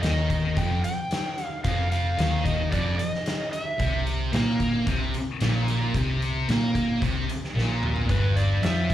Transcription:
0.02 D#2 D#3 D#5, snare, closed hi-hat
0.30 kick, closed hi-hat
0.56 F1 F2 G5, kick, closed hi-hat
0.84 G5, closed hi-hat
1.11 snare, closed hi-hat
1.38 closed hi-hat
1.44 F5
1.64 F1 F2 F5, kick, closed hi-hat
1.92 F5, closed hi-hat
2.18 D#2 D#3, snare, closed hi-hat
2.45 D#5, kick, closed hi-hat
2.71 F1 F2 D5, kick, closed hi-hat
2.99 D#5, closed hi-hat
3.15 snare
3.26 snare, closed hi-hat
3.52 E5, closed hi-hat
3.79 C2 C3, kick, closed hi-hat
4.07 closed hi-hat
4.32 A#2 A#3, snare, closed hi-hat
4.60 kick, closed hi-hat
4.86 C2 C3, kick, closed hi-hat
5.14 closed hi-hat
5.40 A#1 A#2, snare, closed hi-hat
5.68 closed hi-hat
5.94 C2 C3, kick, closed hi-hat
6.22 closed hi-hat
6.48 A#2 A#3, snare, closed hi-hat
6.75 kick, closed hi-hat
7.01 C2 C3, kick, closed hi-hat
7.29 closed hi-hat
7.44 snare
7.54 A#1 A#2
7.58 snare
7.83 mid tom
7.96 floor tom
8.08 G1 G2 B4, kick, closed hi-hat
8.36 D5, closed hi-hat
8.62 F2 F3 E5, snare, closed hi-hat
8.90 kick, closed hi-hat

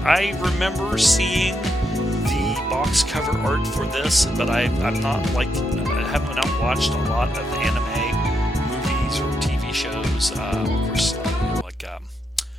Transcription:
Already playing: E3 A3 C#4 E4 F#4 G#4 E5 G#5 E6
0.01 A1
0.16 shaker
0.33 high conga, shaker
0.45 D2, kick, snare, claves, shaker
0.75 high conga, shaker
0.92 A2, shaker
1.02 C3 A3 C4 E4, kick, shaker
1.07 F#4 B4
1.35 A1, high conga, claves, shaker
1.52 shaker
1.64 F#4, kick, snare, shaker
1.82 A1, high conga, low conga
1.92 A3 C4 E4, shaker
1.97 F#4 B4
2.12 shaker
2.25 G#4, kick, high conga, claves, shaker
2.42 A2, low conga
2.55 B4, shaker
2.72 high conga, shaker
2.85 A1, kick, snare, shaker
3.15 A4, high conga, claves, shaker
3.32 A2, low conga, shaker
3.42 A3 C4 E4 G#4, kick, shaker
3.46 F#4 C5
3.75 A1, high conga, shaker
3.93 shaker
4.05 kick, snare, claves, shaker
4.21 A1, high conga, low conga
4.33 A3 C4 E4 F#4, shaker
4.38 C5
4.53 shaker
4.65 kick, high conga, shaker
4.83 A2
4.95 claves, shaker
5.12 high conga, shaker
5.23 A1 A3 C4 E4 F#4 C5, kick, snare, shaker
5.54 A3 C4 E4 F#4 C5, high conga, shaker
5.72 A1, shaker
5.83 C#3 A3 E4 F#4 D5 G#5, kick, shaker
5.88 G#4
6.15 D2, high conga, shaker
6.33 shaker
6.45 C#5, kick, snare, claves, shaker
6.62 D2, high conga, low conga
6.72 C#3 A3 E4
6.76 F#4 G#4, shaker
6.93 shaker
7.05 D5, kick, high conga, shaker
7.22 A1, low conga
7.34 claves, shaker
7.52 C#5, high conga, shaker
7.65 D2, kick, snare, shaker
7.95 B4, high conga, shaker
8.12 A1, low conga, shaker
8.22 A3 C#4 E4 A4, kick, claves, shaker
8.27 F#4 G#5
8.55 D2, high conga, shaker
8.72 shaker
8.85 C#5, kick, snare, shaker
9.02 D2, high conga, low conga
9.12 A3 C#4 E4, claves, shaker
9.16 F#4 G#4
9.32 shaker
9.45 kick, high conga, shaker
9.62 A1
9.75 shaker
9.92 high conga, shaker
10.05 D2, kick, snare, claves, shaker
10.35 high conga, shaker
10.52 A2, shaker
10.62 C3 A3 C4 E4 F#4, kick, shaker
10.66 F#4 B4
10.94 A1, high conga, claves, shaker
11.13 shaker
11.25 F#4, kick, snare, shaker
11.41 A1, high conga, low conga
11.51 A3 C4 E4
11.56 F#4 B4, shaker

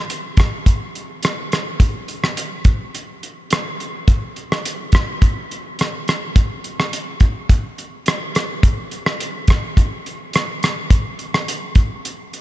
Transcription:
0.10 closed hi-hat
0.37 kick, cross-stick, closed hi-hat
0.66 kick, closed hi-hat
0.95 closed hi-hat
1.23 cross-stick, closed hi-hat
1.52 cross-stick, closed hi-hat
1.80 kick, closed hi-hat
2.08 closed hi-hat
2.24 cross-stick
2.37 closed hi-hat
2.64 kick, closed hi-hat
2.95 closed hi-hat
3.23 closed hi-hat
3.50 cross-stick, closed hi-hat
3.80 closed hi-hat
4.08 kick, closed hi-hat
4.36 closed hi-hat
4.52 cross-stick
4.65 closed hi-hat
4.92 kick, cross-stick, closed hi-hat
5.22 kick, closed hi-hat
5.51 closed hi-hat
5.79 cross-stick, closed hi-hat
6.08 cross-stick, closed hi-hat
6.36 kick, closed hi-hat
6.64 closed hi-hat
6.80 cross-stick
6.93 closed hi-hat
7.20 kick, closed hi-hat
7.49 kick, closed hi-hat
7.78 closed hi-hat
8.06 cross-stick, closed hi-hat
8.35 cross-stick, closed hi-hat
8.63 kick, closed hi-hat
8.91 closed hi-hat
9.06 cross-stick
9.20 closed hi-hat
9.47 kick, cross-stick, closed hi-hat
9.77 kick, closed hi-hat
10.06 closed hi-hat
10.33 cross-stick, closed hi-hat
10.63 cross-stick, closed hi-hat
10.90 kick, closed hi-hat
11.19 closed hi-hat
11.34 cross-stick
11.48 closed hi-hat
11.75 kick, closed hi-hat
12.05 closed hi-hat
12.33 closed hi-hat

